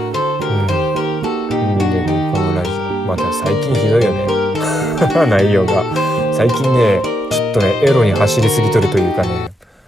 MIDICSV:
0, 0, Header, 1, 4, 480
1, 0, Start_track
1, 0, Tempo, 550459
1, 597, Time_signature, 7, 3, 24, 8
1, 8258, End_track
2, 0, Start_track
2, 0, Title_t, "Bouzouki"
2, 0, Program_c, 0, 25
2, 0, Note_on_c, 0, 70, 74
2, 92, Note_off_c, 0, 70, 0
2, 124, Note_on_c, 0, 72, 83
2, 344, Note_off_c, 0, 72, 0
2, 362, Note_on_c, 0, 70, 72
2, 583, Note_off_c, 0, 70, 0
2, 597, Note_on_c, 0, 72, 80
2, 836, Note_off_c, 0, 72, 0
2, 839, Note_on_c, 0, 70, 82
2, 1061, Note_off_c, 0, 70, 0
2, 1082, Note_on_c, 0, 69, 75
2, 1314, Note_on_c, 0, 67, 73
2, 1326, Note_off_c, 0, 69, 0
2, 1538, Note_off_c, 0, 67, 0
2, 1569, Note_on_c, 0, 66, 86
2, 1808, Note_off_c, 0, 66, 0
2, 1811, Note_on_c, 0, 67, 80
2, 2027, Note_off_c, 0, 67, 0
2, 2051, Note_on_c, 0, 69, 74
2, 2267, Note_off_c, 0, 69, 0
2, 2308, Note_on_c, 0, 70, 79
2, 2770, Note_off_c, 0, 70, 0
2, 2774, Note_on_c, 0, 72, 82
2, 2988, Note_off_c, 0, 72, 0
2, 3017, Note_on_c, 0, 74, 85
2, 3230, Note_off_c, 0, 74, 0
2, 3268, Note_on_c, 0, 74, 89
2, 3475, Note_off_c, 0, 74, 0
2, 3500, Note_on_c, 0, 72, 87
2, 3733, Note_off_c, 0, 72, 0
2, 3736, Note_on_c, 0, 70, 70
2, 3949, Note_off_c, 0, 70, 0
2, 3969, Note_on_c, 0, 69, 82
2, 4332, Note_off_c, 0, 69, 0
2, 4338, Note_on_c, 0, 67, 77
2, 4444, Note_off_c, 0, 67, 0
2, 4448, Note_on_c, 0, 66, 83
2, 4664, Note_off_c, 0, 66, 0
2, 4698, Note_on_c, 0, 67, 82
2, 4910, Note_off_c, 0, 67, 0
2, 4953, Note_on_c, 0, 69, 87
2, 5158, Note_off_c, 0, 69, 0
2, 5196, Note_on_c, 0, 72, 94
2, 5622, Note_off_c, 0, 72, 0
2, 5661, Note_on_c, 0, 72, 86
2, 5697, Note_off_c, 0, 72, 0
2, 5700, Note_on_c, 0, 70, 75
2, 5758, Note_off_c, 0, 70, 0
2, 5789, Note_on_c, 0, 72, 91
2, 6106, Note_off_c, 0, 72, 0
2, 6139, Note_on_c, 0, 74, 91
2, 6351, Note_off_c, 0, 74, 0
2, 6376, Note_on_c, 0, 75, 92
2, 6589, Note_off_c, 0, 75, 0
2, 6630, Note_on_c, 0, 75, 89
2, 6857, Note_off_c, 0, 75, 0
2, 6861, Note_on_c, 0, 74, 92
2, 7094, Note_off_c, 0, 74, 0
2, 7112, Note_on_c, 0, 72, 80
2, 7340, Note_off_c, 0, 72, 0
2, 7347, Note_on_c, 0, 70, 90
2, 7667, Note_off_c, 0, 70, 0
2, 7692, Note_on_c, 0, 69, 83
2, 7795, Note_off_c, 0, 69, 0
2, 7822, Note_on_c, 0, 67, 85
2, 8033, Note_off_c, 0, 67, 0
2, 8051, Note_on_c, 0, 69, 81
2, 8258, Note_off_c, 0, 69, 0
2, 8258, End_track
3, 0, Start_track
3, 0, Title_t, "Violin"
3, 0, Program_c, 1, 40
3, 0, Note_on_c, 1, 66, 71
3, 102, Note_off_c, 1, 66, 0
3, 122, Note_on_c, 1, 69, 66
3, 343, Note_off_c, 1, 69, 0
3, 364, Note_on_c, 1, 67, 61
3, 584, Note_off_c, 1, 67, 0
3, 610, Note_on_c, 1, 67, 74
3, 827, Note_off_c, 1, 67, 0
3, 843, Note_on_c, 1, 67, 71
3, 1063, Note_off_c, 1, 67, 0
3, 1078, Note_on_c, 1, 66, 60
3, 1301, Note_off_c, 1, 66, 0
3, 1313, Note_on_c, 1, 63, 70
3, 1538, Note_off_c, 1, 63, 0
3, 1544, Note_on_c, 1, 62, 65
3, 1773, Note_off_c, 1, 62, 0
3, 1798, Note_on_c, 1, 63, 68
3, 2020, Note_off_c, 1, 63, 0
3, 2045, Note_on_c, 1, 66, 71
3, 2264, Note_off_c, 1, 66, 0
3, 2282, Note_on_c, 1, 67, 68
3, 2725, Note_off_c, 1, 67, 0
3, 2775, Note_on_c, 1, 69, 67
3, 2988, Note_off_c, 1, 69, 0
3, 3003, Note_on_c, 1, 70, 81
3, 3222, Note_off_c, 1, 70, 0
3, 3245, Note_on_c, 1, 70, 71
3, 3463, Note_off_c, 1, 70, 0
3, 3500, Note_on_c, 1, 67, 71
3, 3711, Note_off_c, 1, 67, 0
3, 3729, Note_on_c, 1, 67, 70
3, 3945, Note_off_c, 1, 67, 0
3, 3978, Note_on_c, 1, 63, 67
3, 4302, Note_off_c, 1, 63, 0
3, 4349, Note_on_c, 1, 63, 64
3, 4444, Note_off_c, 1, 63, 0
3, 4462, Note_on_c, 1, 62, 62
3, 4672, Note_off_c, 1, 62, 0
3, 4698, Note_on_c, 1, 63, 75
3, 4910, Note_off_c, 1, 63, 0
3, 4934, Note_on_c, 1, 66, 66
3, 5147, Note_off_c, 1, 66, 0
3, 5160, Note_on_c, 1, 67, 78
3, 5603, Note_off_c, 1, 67, 0
3, 5646, Note_on_c, 1, 67, 73
3, 5676, Note_off_c, 1, 67, 0
3, 5682, Note_on_c, 1, 67, 65
3, 5744, Note_off_c, 1, 67, 0
3, 5767, Note_on_c, 1, 69, 79
3, 6094, Note_off_c, 1, 69, 0
3, 6131, Note_on_c, 1, 70, 69
3, 6346, Note_off_c, 1, 70, 0
3, 6371, Note_on_c, 1, 70, 80
3, 6586, Note_off_c, 1, 70, 0
3, 6621, Note_on_c, 1, 72, 84
3, 6832, Note_off_c, 1, 72, 0
3, 6857, Note_on_c, 1, 70, 80
3, 7070, Note_off_c, 1, 70, 0
3, 7092, Note_on_c, 1, 69, 71
3, 7307, Note_off_c, 1, 69, 0
3, 7342, Note_on_c, 1, 66, 79
3, 7664, Note_off_c, 1, 66, 0
3, 7700, Note_on_c, 1, 66, 68
3, 7800, Note_off_c, 1, 66, 0
3, 7821, Note_on_c, 1, 63, 63
3, 8032, Note_off_c, 1, 63, 0
3, 8059, Note_on_c, 1, 66, 72
3, 8258, Note_off_c, 1, 66, 0
3, 8258, End_track
4, 0, Start_track
4, 0, Title_t, "Nylon-string guitar"
4, 0, Program_c, 2, 24
4, 0, Note_on_c, 2, 45, 70
4, 0, Note_on_c, 2, 57, 47
4, 0, Note_on_c, 2, 62, 44
4, 0, Note_on_c, 2, 66, 53
4, 102, Note_off_c, 2, 45, 0
4, 124, Note_on_c, 2, 50, 66
4, 259, Note_off_c, 2, 57, 0
4, 259, Note_off_c, 2, 62, 0
4, 267, Note_off_c, 2, 66, 0
4, 346, Note_on_c, 2, 62, 47
4, 351, Note_on_c, 2, 57, 47
4, 355, Note_on_c, 2, 66, 57
4, 542, Note_off_c, 2, 62, 0
4, 546, Note_off_c, 2, 57, 0
4, 548, Note_off_c, 2, 66, 0
4, 586, Note_off_c, 2, 50, 0
4, 598, Note_on_c, 2, 51, 60
4, 825, Note_on_c, 2, 58, 44
4, 828, Note_on_c, 2, 63, 42
4, 832, Note_on_c, 2, 67, 48
4, 1055, Note_off_c, 2, 58, 0
4, 1063, Note_off_c, 2, 51, 0
4, 1063, Note_off_c, 2, 63, 0
4, 1065, Note_on_c, 2, 58, 51
4, 1068, Note_off_c, 2, 67, 0
4, 1073, Note_on_c, 2, 63, 43
4, 1078, Note_on_c, 2, 67, 52
4, 1308, Note_on_c, 2, 46, 63
4, 1453, Note_off_c, 2, 58, 0
4, 1458, Note_off_c, 2, 63, 0
4, 1461, Note_off_c, 2, 67, 0
4, 1531, Note_on_c, 2, 58, 51
4, 1536, Note_on_c, 2, 63, 42
4, 1542, Note_on_c, 2, 67, 57
4, 1777, Note_off_c, 2, 46, 0
4, 1784, Note_on_c, 2, 51, 70
4, 1925, Note_off_c, 2, 58, 0
4, 1928, Note_off_c, 2, 63, 0
4, 1930, Note_off_c, 2, 67, 0
4, 2027, Note_on_c, 2, 58, 50
4, 2034, Note_on_c, 2, 63, 46
4, 2038, Note_on_c, 2, 67, 56
4, 2224, Note_off_c, 2, 58, 0
4, 2226, Note_off_c, 2, 63, 0
4, 2226, Note_off_c, 2, 67, 0
4, 2255, Note_off_c, 2, 51, 0
4, 2280, Note_on_c, 2, 43, 62
4, 2524, Note_on_c, 2, 58, 45
4, 2527, Note_on_c, 2, 62, 43
4, 2534, Note_on_c, 2, 67, 48
4, 2743, Note_off_c, 2, 43, 0
4, 2750, Note_off_c, 2, 58, 0
4, 2756, Note_off_c, 2, 67, 0
4, 2758, Note_off_c, 2, 62, 0
4, 2761, Note_on_c, 2, 58, 48
4, 2768, Note_on_c, 2, 62, 42
4, 2769, Note_on_c, 2, 67, 51
4, 2995, Note_on_c, 2, 50, 68
4, 3142, Note_off_c, 2, 58, 0
4, 3146, Note_off_c, 2, 67, 0
4, 3147, Note_off_c, 2, 62, 0
4, 3225, Note_on_c, 2, 58, 45
4, 3228, Note_on_c, 2, 62, 46
4, 3236, Note_on_c, 2, 67, 56
4, 3460, Note_off_c, 2, 50, 0
4, 3488, Note_on_c, 2, 43, 65
4, 3613, Note_off_c, 2, 58, 0
4, 3614, Note_off_c, 2, 62, 0
4, 3619, Note_off_c, 2, 67, 0
4, 3707, Note_on_c, 2, 58, 47
4, 3721, Note_on_c, 2, 62, 40
4, 3722, Note_on_c, 2, 67, 53
4, 3901, Note_off_c, 2, 58, 0
4, 3910, Note_off_c, 2, 62, 0
4, 3910, Note_off_c, 2, 67, 0
4, 3946, Note_off_c, 2, 43, 0
4, 3963, Note_on_c, 2, 51, 70
4, 4200, Note_on_c, 2, 58, 49
4, 4200, Note_on_c, 2, 63, 39
4, 4206, Note_on_c, 2, 67, 49
4, 4424, Note_off_c, 2, 51, 0
4, 4424, Note_off_c, 2, 58, 0
4, 4427, Note_off_c, 2, 63, 0
4, 4428, Note_off_c, 2, 67, 0
4, 4435, Note_on_c, 2, 58, 43
4, 4438, Note_on_c, 2, 63, 43
4, 4439, Note_on_c, 2, 67, 50
4, 4672, Note_on_c, 2, 46, 62
4, 4818, Note_off_c, 2, 58, 0
4, 4820, Note_off_c, 2, 63, 0
4, 4821, Note_off_c, 2, 67, 0
4, 4917, Note_on_c, 2, 58, 43
4, 4923, Note_on_c, 2, 63, 44
4, 4929, Note_on_c, 2, 67, 56
4, 5138, Note_off_c, 2, 46, 0
4, 5155, Note_on_c, 2, 51, 60
4, 5300, Note_off_c, 2, 58, 0
4, 5302, Note_off_c, 2, 63, 0
4, 5306, Note_off_c, 2, 67, 0
4, 5387, Note_on_c, 2, 58, 47
4, 5392, Note_on_c, 2, 63, 43
4, 5396, Note_on_c, 2, 67, 51
4, 5620, Note_off_c, 2, 51, 0
4, 5637, Note_on_c, 2, 46, 58
4, 5773, Note_off_c, 2, 58, 0
4, 5776, Note_off_c, 2, 63, 0
4, 5779, Note_off_c, 2, 67, 0
4, 5893, Note_on_c, 2, 58, 49
4, 5895, Note_on_c, 2, 63, 39
4, 5899, Note_on_c, 2, 67, 49
4, 6101, Note_off_c, 2, 46, 0
4, 6114, Note_off_c, 2, 58, 0
4, 6124, Note_off_c, 2, 63, 0
4, 6124, Note_on_c, 2, 58, 42
4, 6126, Note_off_c, 2, 67, 0
4, 6134, Note_on_c, 2, 63, 45
4, 6137, Note_on_c, 2, 67, 52
4, 6370, Note_on_c, 2, 46, 65
4, 6504, Note_off_c, 2, 58, 0
4, 6510, Note_off_c, 2, 63, 0
4, 6511, Note_off_c, 2, 67, 0
4, 6597, Note_on_c, 2, 58, 50
4, 6603, Note_on_c, 2, 63, 40
4, 6603, Note_on_c, 2, 67, 54
4, 6828, Note_off_c, 2, 46, 0
4, 6846, Note_on_c, 2, 51, 64
4, 6981, Note_off_c, 2, 58, 0
4, 6982, Note_off_c, 2, 67, 0
4, 6983, Note_off_c, 2, 63, 0
4, 7084, Note_on_c, 2, 58, 45
4, 7089, Note_on_c, 2, 63, 45
4, 7093, Note_on_c, 2, 67, 58
4, 7272, Note_off_c, 2, 58, 0
4, 7275, Note_off_c, 2, 63, 0
4, 7277, Note_off_c, 2, 67, 0
4, 7306, Note_off_c, 2, 51, 0
4, 7324, Note_on_c, 2, 50, 64
4, 7562, Note_on_c, 2, 57, 45
4, 7566, Note_on_c, 2, 62, 44
4, 7570, Note_on_c, 2, 66, 50
4, 7785, Note_off_c, 2, 50, 0
4, 7792, Note_off_c, 2, 62, 0
4, 7793, Note_off_c, 2, 57, 0
4, 7794, Note_off_c, 2, 66, 0
4, 7802, Note_on_c, 2, 57, 49
4, 7804, Note_on_c, 2, 62, 38
4, 7809, Note_on_c, 2, 66, 49
4, 8034, Note_on_c, 2, 45, 62
4, 8184, Note_off_c, 2, 62, 0
4, 8185, Note_off_c, 2, 57, 0
4, 8185, Note_off_c, 2, 66, 0
4, 8258, Note_off_c, 2, 45, 0
4, 8258, End_track
0, 0, End_of_file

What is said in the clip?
うん。んでね、このラジオ。また最近ひどいよね。内容が。最近ね、ちょっとね、エロに走りすぎとるというかね、